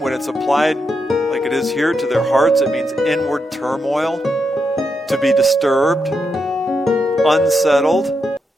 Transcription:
steel-string acoustic guitar
Already playing: G#4
0.04 F#2 D#4
0.35 F#4
0.56 A#3 D#4
0.89 G#4
1.09 F#2 A#4
1.41 F#4
1.62 A#3
1.93 B4
2.14 B2 B3 D#4 C#5
2.46 D#4
2.66 B3 D#5
2.98 B4
3.19 F#2
3.52 D#4
3.72 B3
4.03 B4
4.24 C#3 C#5
4.57 G#4
4.77 C#4 D#5
5.10 C#5
5.30 G#3
5.62 G#4
5.83 D#3
6.12 F3 G#4
6.34 F#2 F#4
6.67 C#4
6.87 A#3 A#4
7.18 C#5
7.40 F#2
7.72 C#4
7.92 A#3
8.23 G#4

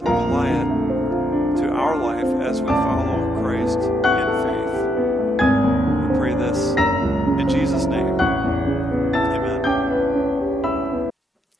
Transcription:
grand piano
0.06 A#1 A#4 F5 A#5
0.28 F2
0.49 D3
0.70 A3
0.90 C4
1.11 F4
1.32 D4
1.55 F4
1.77 D4 D5 A5
1.83 C6 F6
2.00 F4
2.22 C4
2.47 A3
2.68 A1 D5 A5 D6
2.91 E2
3.12 E3
3.36 A3
3.60 B3
3.80 G4
4.04 E4 F#5 C#6 F#6
4.27 A4
4.48 E4
4.73 G4
4.96 B3
5.19 A3
5.39 G#1 G#5 D#6 G#6
5.64 D#2
5.87 D3
6.10 C4
6.32 D4
6.55 G4
6.77 F#1 A#5 E6 A#6
7.02 C#2
7.26 C#3
7.47 C4
7.73 E4
7.95 F#4
8.19 A1 F#5 C#6 F#6
8.44 E2
8.67 C#3
8.91 B3
9.13 E4 A5 E6 A6
9.41 G4
9.64 C#4 G5 D6 G6
9.90 B4
10.15 C#4
10.40 G4
10.64 E4 E5 B5 E6
10.92 B3

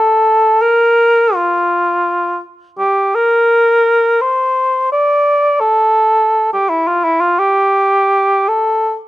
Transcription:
cor anglais
Already playing: A4
0.62 A#4
1.35 F4
2.78 G4
3.15 A#4
4.21 C5
4.92 D5
5.60 A4
6.53 G4
6.69 E4
6.87 F4
7.04 E4
7.21 F4
7.39 G4
8.48 A4

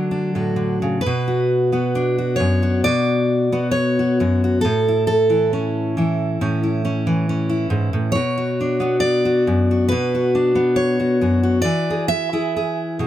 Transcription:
steel-string acoustic guitar
Already playing: D3 F#3 A3 D4 A4
0.11 D4
0.35 A2 F#4
0.56 D3
0.82 C#3
1.01 B4
1.06 B2
1.28 F#4
1.72 B3 F#4
1.95 D4
2.18 F#4
2.36 C#5
2.40 F#2
2.63 F#4
2.84 B2 D5
3.52 B3 F#4
3.71 C#5
3.99 F#4
4.20 F#2 F#4
4.44 F#4
4.61 A2 A4
4.88 E4
5.07 A4
5.30 E3 E4
5.53 C#4
5.97 E3 E4
6.41 A2 C#4
6.63 E4
6.85 C#4
7.07 E3
7.29 C#4
7.49 E4
7.70 G#2
7.93 A2
8.12 B2 C#5
8.38 F#4
8.61 D4
8.80 B3 F#4
9.00 D5
9.25 F#4
9.47 F#2
9.71 F#4
9.89 B2 B4
10.15 F#4
10.35 D4
10.55 B3
10.76 C#5
11.00 F#4
11.21 F#2 F#4
11.43 F#4
11.62 E3 D5
11.90 G#4
12.08 E5
12.33 E4 G#4
12.56 G#4
12.99 B2 G#4

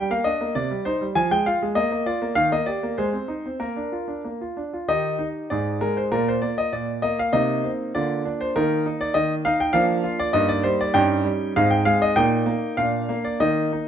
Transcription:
grand piano
Already playing: G3 G5
0.11 A#3 F5
0.24 D4 D#5
0.41 A#3
0.55 C3 D5
0.71 G3
0.85 D#4 C5
1.01 G3
1.15 F3 G#5
1.31 G#3 G5
1.46 F4 F5
1.63 G#3
1.75 A#3 D#5
1.92 A#3
2.06 F4 D5
2.22 A#3
2.35 D#3 F5
2.52 A#3 D#5
2.66 G4 D5
2.83 A#3
2.98 G#3 C5
3.13 C4
3.28 D#4
3.46 C4
3.60 A#3 A#4
3.76 D4
3.92 F4
4.08 D4
4.24 A#3
4.41 F4
4.57 D4
4.73 F4
4.88 D#3 D#4 G4 D#5
5.19 D#4
5.50 G#2 D#4 G#4 D5
5.81 G#3 A#4
5.97 C5
6.11 A#2 A#3 F4 A#4
6.28 C5
6.42 A#3 D5
6.58 D#5
6.73 A#2 D5
7.02 A#3 D#5
7.19 F5
7.33 C3 A#3 D#4 D#5
7.64 C4
7.95 D3 A#3 F4 D5
8.25 D4
8.41 C5
8.56 D#3 A#3 D#4 A#4
8.86 D#4
9.01 D5
9.14 D#3 D#5
9.45 D#4 F5
9.60 G5
9.73 F3 A#3 D4 F5
10.04 F4
10.20 D5
10.33 G2 A#3 D#4 D#5
10.49 D5
10.63 G3 C5
10.81 D5
10.94 G2 C#4 D#4 G5
11.25 G3
11.56 G#2 C4 D#4 F5
11.71 G5
11.85 G#3 F5
12.02 D#5
12.16 A#2 A#3 D#4 G5
12.46 A#3
12.77 A#2 A#3 D4 F5
13.09 A#3
13.24 D5
13.40 D#3 A#3 D#4 D#5
13.73 D#4

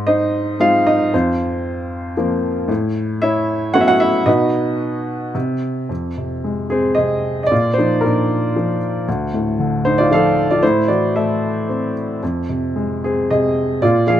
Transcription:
upright piano
Already playing: G#2
0.07 D#4 C5 D#5
0.60 G#3 C4 D#4 F4 F5
0.87 D#4 D#5
1.14 F2 C4 F4 C5
2.17 F3 A#3 C4
2.68 A2
3.22 E4 C#5 E5
3.74 A3 B3 C#4 F#4 F#5
3.81 E5
3.88 F#4 F#5
4.00 E4 E5
4.26 B2 D#4 F#4 B4 D#5
5.35 C3
5.89 F2
6.17 C3
6.44 G#3
6.70 C4 G#4
6.95 C3 G#4 D#5
7.43 D5 D#5
7.51 A#2 F4
7.74 C5
7.78 F3 D#4
8.01 A#2 A#4
8.05 D4
8.56 F3
9.08 D2
9.34 A2
9.59 D3
9.85 D#4 C5
9.98 F4 D5
10.11 F3 A4 F5
10.51 F4 D5
10.63 A2 E4 C5
10.88 E3 F#4 D5
11.16 A3 A4 E5
11.69 C4
12.23 F2
12.49 C3
12.76 G#3
13.04 C4 G#4
13.31 C3 G#4 D#5
13.82 A#2 F4 D5
14.07 F3 G#4 F5

